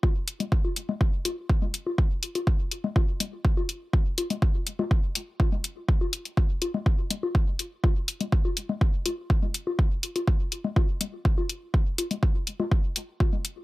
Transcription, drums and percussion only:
0.03 kick, high conga
0.28 closed hi-hat
0.40 closed hi-hat, low conga
0.52 kick
0.65 high conga
0.76 closed hi-hat
0.89 low conga
1.01 kick
1.25 closed hi-hat, high conga
1.49 kick
1.62 low conga
1.74 closed hi-hat
1.86 high conga
1.98 kick
2.23 closed hi-hat
2.35 closed hi-hat, high conga
2.47 kick
2.71 closed hi-hat
2.84 low conga
2.96 kick, high conga
3.20 closed hi-hat, low conga
3.45 kick
3.57 high conga
3.69 closed hi-hat
3.93 kick
4.18 closed hi-hat, high conga
4.30 closed hi-hat, low conga
4.42 kick
4.67 closed hi-hat
4.79 high conga, low conga
4.91 kick
5.15 closed hi-hat
5.40 kick, high conga
5.52 low conga
5.64 closed hi-hat
5.88 kick
6.01 high conga
6.13 closed hi-hat
6.25 closed hi-hat
6.37 kick
6.62 closed hi-hat, high conga
6.74 low conga
6.86 kick
7.10 closed hi-hat, low conga
7.23 high conga
7.35 kick
7.59 closed hi-hat
7.84 kick, high conga
8.08 closed hi-hat
8.21 closed hi-hat, low conga
8.32 kick
8.45 high conga
8.57 closed hi-hat
8.69 low conga
8.81 kick
9.06 closed hi-hat, high conga
9.30 kick
9.43 low conga
9.54 closed hi-hat
9.67 high conga
9.79 kick
10.03 closed hi-hat
10.16 closed hi-hat, high conga
10.27 kick
10.52 closed hi-hat
10.64 low conga
10.76 kick, high conga
11.01 closed hi-hat, low conga
11.25 kick
11.38 high conga
11.49 closed hi-hat
11.74 kick
11.98 closed hi-hat, high conga
12.11 closed hi-hat, low conga
12.23 kick
12.47 closed hi-hat
12.60 high conga, low conga
12.71 kick
12.96 closed hi-hat
13.20 kick, high conga
13.33 low conga
13.45 closed hi-hat

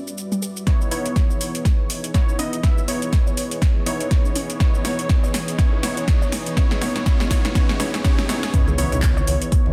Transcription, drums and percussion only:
0.07 shaker
0.18 shaker
0.32 shaker
0.42 shaker
0.57 shaker
0.67 kick, snare, closed hi-hat, shaker
0.81 shaker
0.91 open hi-hat, shaker
1.06 closed hi-hat, shaker
1.16 kick, snare, closed hi-hat, shaker
1.30 shaker
1.41 open hi-hat, shaker
1.55 closed hi-hat, shaker
1.65 kick, snare, closed hi-hat, shaker
1.90 open hi-hat, shaker
2.04 closed hi-hat, shaker
2.14 kick, snare, closed hi-hat, shaker
2.29 shaker
2.39 open hi-hat, shaker
2.53 closed hi-hat, shaker
2.63 kick, snare, closed hi-hat, shaker
2.78 shaker
2.88 open hi-hat, shaker
3.02 closed hi-hat, shaker
3.13 kick, snare, closed hi-hat, shaker
3.27 shaker
3.37 open hi-hat, shaker
3.51 closed hi-hat, shaker
3.62 kick, snare, closed hi-hat, shaker
3.86 open hi-hat, shaker
4.00 closed hi-hat, shaker
4.11 kick, snare, closed hi-hat, shaker
4.25 shaker
4.36 open hi-hat, shaker
4.50 closed hi-hat, shaker
4.60 kick, snare, closed hi-hat, shaker
4.75 shaker
4.85 snare, open hi-hat, shaker
4.99 closed hi-hat, shaker
5.09 kick, snare, closed hi-hat, shaker
5.24 shaker
5.34 snare, open hi-hat, shaker
5.48 closed hi-hat, shaker
5.59 kick, snare, closed hi-hat, shaker
5.83 snare, open hi-hat, shaker
5.97 closed hi-hat, shaker
6.08 kick, snare, closed hi-hat, shaker
6.22 shaker
6.32 snare, open hi-hat, shaker
6.46 closed hi-hat, shaker
6.57 kick, snare, closed hi-hat, shaker
6.71 snare, shaker
6.82 snare, open hi-hat, shaker
6.96 snare, closed hi-hat, shaker
7.06 kick, snare, closed hi-hat, shaker
7.20 snare, shaker
7.31 kick, snare, open hi-hat, shaker
7.45 snare, closed hi-hat, shaker
7.55 kick, snare, closed hi-hat, shaker
7.69 snare, shaker
7.80 snare, open hi-hat, shaker
7.94 snare, closed hi-hat, shaker
8.04 kick, snare, closed hi-hat, shaker
8.19 snare, shaker
8.29 snare, open hi-hat, shaker
8.43 snare, closed hi-hat, shaker
8.54 kick, closed hi-hat, shaker
8.68 high conga, shaker
8.78 open hi-hat, shaker
8.92 closed hi-hat, low conga, shaker
9.02 kick, clap, closed hi-hat, shaker
9.17 high conga, shaker
9.27 open hi-hat, shaker
9.42 closed hi-hat, shaker
9.52 kick, closed hi-hat, shaker
9.66 high conga

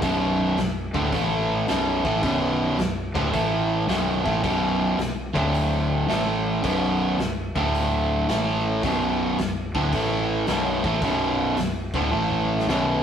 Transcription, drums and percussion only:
0.02 kick, open hi-hat
0.57 snare, open hi-hat
0.94 kick
1.13 kick, open hi-hat
1.68 snare, open hi-hat
2.05 kick
2.23 kick, open hi-hat
2.79 snare, open hi-hat
3.15 kick
3.34 kick, open hi-hat
3.89 snare, open hi-hat
4.26 kick
4.44 kick, open hi-hat
4.99 snare, open hi-hat
5.36 kick
5.54 open hi-hat
6.09 snare, open hi-hat
6.64 kick, open hi-hat
7.19 snare, open hi-hat
7.56 kick
7.75 open hi-hat
8.29 snare, open hi-hat
8.83 kick, open hi-hat
9.38 snare, open hi-hat
9.75 kick
9.93 kick, open hi-hat
10.47 snare, open hi-hat
10.84 kick
11.01 kick, open hi-hat
11.57 snare, open hi-hat
11.94 kick
12.12 high tom
12.30 kick
12.59 snare
12.69 snare

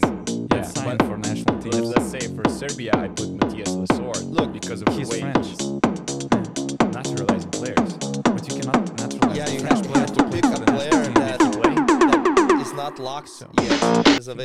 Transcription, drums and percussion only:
0.03 kick
0.27 open hi-hat
0.51 kick
0.76 open hi-hat
1.00 kick
1.24 open hi-hat
1.48 kick
1.72 open hi-hat
1.96 kick
2.21 open hi-hat
2.45 kick
2.69 open hi-hat
2.93 kick
3.17 open hi-hat
3.42 kick
3.66 open hi-hat
3.90 kick
4.14 open hi-hat
4.38 kick
4.63 open hi-hat
4.87 kick
5.11 open hi-hat
5.35 kick
5.59 open hi-hat
5.84 kick, closed hi-hat, mid tom
5.96 closed hi-hat
6.08 open hi-hat
6.20 closed hi-hat
6.32 kick, closed hi-hat, mid tom
6.45 closed hi-hat
6.56 open hi-hat
6.69 closed hi-hat
6.80 kick, closed hi-hat, mid tom
6.93 closed hi-hat
7.05 open hi-hat
7.17 closed hi-hat
7.29 kick, closed hi-hat, mid tom
7.41 closed hi-hat
7.53 open hi-hat
7.66 closed hi-hat
7.77 kick, closed hi-hat, mid tom
7.90 closed hi-hat
8.01 open hi-hat
8.14 closed hi-hat
8.25 kick, closed hi-hat, mid tom
8.38 closed hi-hat
8.50 open hi-hat
8.62 closed hi-hat
8.74 kick, closed hi-hat, mid tom
8.87 closed hi-hat
8.98 open hi-hat
9.11 closed hi-hat
9.22 kick, closed hi-hat, mid tom
9.35 closed hi-hat
9.46 open hi-hat
9.59 closed hi-hat
9.71 kick, closed hi-hat, mid tom
9.83 closed hi-hat
9.95 open hi-hat, mid tom
10.07 closed hi-hat
10.19 kick, closed hi-hat, mid tom
10.32 closed hi-hat
10.43 open hi-hat, mid tom
10.56 closed hi-hat
10.67 kick, closed hi-hat, mid tom
10.80 closed hi-hat
10.92 open hi-hat, mid tom
11.04 closed hi-hat
11.16 kick, closed hi-hat, mid tom
11.28 closed hi-hat
11.40 open hi-hat, mid tom
11.53 closed hi-hat
11.64 kick, closed hi-hat, mid tom
11.77 closed hi-hat, mid tom
11.88 open hi-hat, mid tom
12.01 closed hi-hat, mid tom
12.13 kick, closed hi-hat, mid tom
12.25 closed hi-hat, mid tom
12.37 open hi-hat, mid tom
12.49 closed hi-hat, mid tom
13.58 kick, closed hi-hat, crash
13.70 snare, closed hi-hat
13.82 open hi-hat
13.95 closed hi-hat
14.06 kick, snare, closed hi-hat

